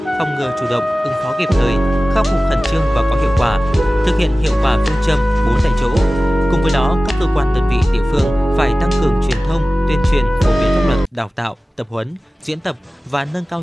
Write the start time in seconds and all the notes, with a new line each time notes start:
Already playing: G#3 D#4 F#4 A#4 B4
0.06 F#5
0.43 D#5
1.49 F#1 F#3 C#4 E4 G#4 A#4, kick, closed hi-hat
1.53 G#4 A#4 C#5
2.25 E5, closed hi-hat
2.64 G#1 C#5, finger snap, closed hi-hat
3.37 F#1, kick, closed hi-hat
3.73 G#1 G#3 D#4 F#4 B4, kick, closed hi-hat
3.77 G#4 B4
4.46 C#5, closed hi-hat
4.86 B4, finger snap, closed hi-hat
5.59 E1, kick, closed hi-hat
5.94 F#1 F#3 C#4 E4 G#4 A#4 A#5, kick, closed hi-hat
5.99 G#4 A4
6.07 A#4
6.69 G#4, closed hi-hat
7.09 G#1 F#4, finger snap, closed hi-hat
7.82 E1 A#4, kick, closed hi-hat
8.17 F#1 F#3 C#4 E4 F#4, kick, closed hi-hat
8.22 G#4 C#5
8.91 closed hi-hat
9.31 B4, finger snap, closed hi-hat
10.04 E1, kick, closed hi-hat
10.40 F#1 F#3 C#4 E4 G#4 A#4 D#5, kick, closed hi-hat, crash
10.45 G#4 A#4